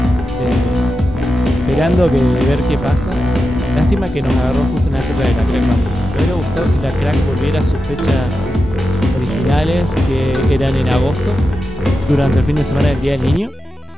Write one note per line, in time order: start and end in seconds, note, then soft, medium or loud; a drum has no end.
0.00 0.17 B1 loud
0.00 5.67 B3 medium
0.00 5.67 D4 medium
0.00 5.71 D4 medium
0.00 5.67 F#4 medium
0.00 7.01 B4 medium
0.00 13.27 F#5 medium
0.04 kick loud
0.04 closed hi-hat medium
0.19 cross-stick medium
0.28 closed hi-hat medium
0.28 open hi-hat loud
0.43 0.88 B1 loud
0.43 closed hi-hat medium
0.50 closed hi-hat medium
0.52 kick loud
0.52 snare loud
0.52 closed hi-hat medium
0.66 snare medium
0.75 closed hi-hat medium
0.75 open hi-hat loud
0.90 closed hi-hat medium
0.99 kick loud
0.99 closed hi-hat medium
1.13 1.45 B1 loud
1.13 closed hi-hat soft
1.23 cross-stick medium
1.23 snare soft
1.23 closed hi-hat medium
1.23 open hi-hat loud
1.37 snare soft
1.37 closed hi-hat medium
1.45 1.68 B1 loud
1.45 kick loud
1.45 snare loud
1.45 closed hi-hat medium
1.70 1.82 D2 loud
1.70 closed hi-hat medium
1.70 open hi-hat loud
1.84 1.92 B1 medium
1.84 snare soft
1.84 closed hi-hat medium
1.93 2.29 B1 loud
1.93 kick loud
1.93 closed hi-hat medium
2.08 cross-stick medium
2.17 closed hi-hat medium
2.17 open hi-hat loud
2.32 2.77 B1 loud
2.32 closed hi-hat medium
2.41 kick loud
2.41 snare loud
2.41 closed hi-hat medium
2.41 open hi-hat medium
2.55 snare soft
2.64 closed hi-hat medium
2.64 open hi-hat medium
2.79 3.10 A1 loud
2.79 closed hi-hat medium
2.88 kick loud
2.88 closed hi-hat medium
3.12 3.34 B1 medium
3.12 cross-stick medium
3.12 closed hi-hat medium
3.12 open hi-hat loud
3.26 snare soft
3.26 closed hi-hat medium
3.35 3.57 B1 loud
3.35 kick loud
3.35 snare loud
3.35 closed hi-hat medium
3.50 snare soft
3.59 3.95 B1 loud
3.59 open hi-hat loud
3.73 closed hi-hat medium
3.82 kick loud
3.82 closed hi-hat medium
3.97 cross-stick medium
4.06 closed hi-hat medium
4.06 open hi-hat loud
4.21 4.66 B1 loud
4.21 closed hi-hat medium
4.29 kick loud
4.29 snare loud
4.29 closed hi-hat medium
4.45 snare medium
4.53 snare medium
4.53 open hi-hat loud
4.53 open hi-hat medium
4.68 closed hi-hat medium
4.77 kick loud
4.77 closed hi-hat medium
4.92 5.13 D2 loud
4.92 closed hi-hat soft
5.00 cross-stick medium
5.00 snare loud
5.00 open hi-hat loud
5.00 open hi-hat medium
5.15 5.46 B1 medium
5.15 snare loud
5.15 closed hi-hat medium
5.15 open hi-hat medium
5.24 kick loud
5.24 snare loud
5.24 closed hi-hat medium
5.39 kick medium
5.39 cross-stick medium
5.48 5.70 B1 loud
5.48 snare loud
5.48 open hi-hat medium
5.48 open hi-hat loud
5.48 high tom medium
5.62 snare medium
5.62 snare soft
5.62 closed hi-hat medium
5.71 6.07 F#1 loud
5.71 13.23 F#3 medium
5.71 13.36 E4 medium
5.71 9.46 E4 medium
5.71 13.23 A4 medium
5.71 kick loud
5.71 closed hi-hat medium
5.71 crash medium
5.86 cross-stick medium
5.95 closed hi-hat medium
5.95 open hi-hat loud
6.10 6.55 F#1 loud
6.10 closed hi-hat medium
6.18 13.36 A4 medium
6.18 kick loud
6.18 snare loud
6.18 closed hi-hat medium
6.18 open hi-hat medium
6.33 snare soft
6.42 6.55 A3 medium
6.42 6.55 C#4 medium
6.42 6.55 E4 medium
6.42 closed hi-hat medium
6.42 open hi-hat loud
6.57 6.88 E1 loud
6.57 6.65 A3 loud
6.57 6.65 C#4 medium
6.57 6.65 F#4 loud
6.57 6.72 F#4 medium
6.57 closed hi-hat medium
6.66 kick loud
6.66 closed hi-hat medium
6.90 7.12 F#1 loud
6.90 cross-stick medium
6.90 closed hi-hat medium
6.90 open hi-hat loud
7.04 snare soft
7.04 closed hi-hat medium
7.13 7.35 F#1 loud
7.13 kick loud
7.13 snare loud
7.13 closed hi-hat medium
7.28 snare soft
7.37 7.73 F#1 loud
7.37 closed hi-hat medium
7.37 open hi-hat loud
7.51 snare soft
7.51 closed hi-hat medium
7.60 kick loud
7.60 closed hi-hat medium
7.75 cross-stick medium
7.84 closed hi-hat medium
7.84 open hi-hat loud
7.99 8.44 F#1 loud
7.99 8.04 E4 medium
7.99 closed hi-hat medium
8.08 8.17 E4 medium
8.08 kick loud
8.08 snare loud
8.08 closed hi-hat medium
8.23 snare medium
8.31 8.44 A3 medium
8.31 8.44 C#4 medium
8.31 8.44 E4 medium
8.31 closed hi-hat medium
8.31 open hi-hat loud
8.46 8.54 A3 medium
8.46 8.54 C#4 medium
8.46 8.54 F#4 loud
8.46 closed hi-hat medium
8.54 kick loud
8.54 closed hi-hat medium
8.69 9.01 F#1 loud
8.69 closed hi-hat soft
8.79 cross-stick medium
8.79 snare soft
8.79 closed hi-hat medium
8.79 open hi-hat loud
8.93 snare soft
8.93 closed hi-hat medium
9.02 9.24 F#1 loud
9.02 kick loud
9.02 snare loud
9.02 closed hi-hat medium
9.26 9.38 A1 loud
9.26 closed hi-hat medium
9.26 open hi-hat loud
9.40 9.48 F#1 loud
9.40 snare soft
9.40 closed hi-hat medium
9.49 9.85 F#1 loud
9.49 13.24 F#4 medium
9.49 kick loud
9.49 closed hi-hat medium
9.64 cross-stick medium
9.73 closed hi-hat medium
9.73 open hi-hat loud
9.88 10.32 F#1 loud
9.88 closed hi-hat medium
9.96 kick loud
9.96 snare loud
9.96 closed hi-hat medium
9.96 open hi-hat medium
10.11 snare soft
10.20 10.33 A3 medium
10.20 10.33 C#4 medium
10.20 10.33 E4 medium
10.20 closed hi-hat medium
10.20 open hi-hat loud
10.35 10.66 E1 medium
10.35 10.43 A3 medium
10.35 10.43 C#4 medium
10.35 10.43 F#4 loud
10.35 10.50 F#4 loud
10.35 closed hi-hat medium
10.43 kick loud
10.43 closed hi-hat medium
10.67 10.90 F#1 loud
10.67 cross-stick medium
10.67 closed hi-hat medium
10.67 open hi-hat loud
10.82 snare soft
10.82 closed hi-hat medium
10.91 11.13 F#1 loud
10.91 11.09 B4 medium
10.91 kick loud
10.91 snare loud
10.91 closed hi-hat medium
11.05 snare soft
11.14 11.51 F#1 loud
11.14 closed hi-hat medium
11.14 open hi-hat loud
11.29 snare soft
11.29 closed hi-hat soft
11.38 kick loud
11.38 closed hi-hat medium
11.53 cross-stick medium
11.62 closed hi-hat medium
11.62 open hi-hat loud
11.76 12.21 F#1 medium
11.76 closed hi-hat medium
11.85 12.53 C#5 medium
11.85 kick loud
11.85 snare loud
11.85 closed hi-hat medium
12.00 snare medium
12.09 12.22 A3 medium
12.09 12.22 C#4 medium
12.09 12.22 E4 medium
12.09 closed hi-hat medium
12.09 open hi-hat loud
12.24 12.45 F#1 medium
12.24 12.32 A3 medium
12.24 12.32 C#4 medium
12.24 12.32 F#4 loud
12.24 closed hi-hat soft
12.33 kick loud
12.33 closed hi-hat medium
12.47 closed hi-hat soft
12.56 12.69 A3 medium
12.56 12.69 C#4 medium
12.56 12.69 E4 loud
12.56 cross-stick medium
12.56 snare soft
12.56 closed hi-hat medium
12.56 open hi-hat loud
12.71 12.92 F#1 loud
12.71 snare soft
12.71 closed hi-hat soft
12.80 kick loud
12.80 snare loud
12.80 closed hi-hat medium
12.95 cross-stick medium
13.04 closed hi-hat medium
13.04 open hi-hat loud
13.18 13.26 F#1 medium
13.18 snare medium
13.18 closed hi-hat soft
13.27 13.36 B1 loud
13.27 13.36 B3 medium
13.27 13.36 D4 medium
13.27 13.36 F#4 medium
13.27 kick loud
13.27 closed hi-hat medium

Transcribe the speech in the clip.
Eh, esperando que ver qué pasa. Lástima que nos agarró justo en la época de la crack. Me hubiera gustado que la crack volviera a sus fechas originales, que eran en agosto, durante el fin de semana del Día del Niño.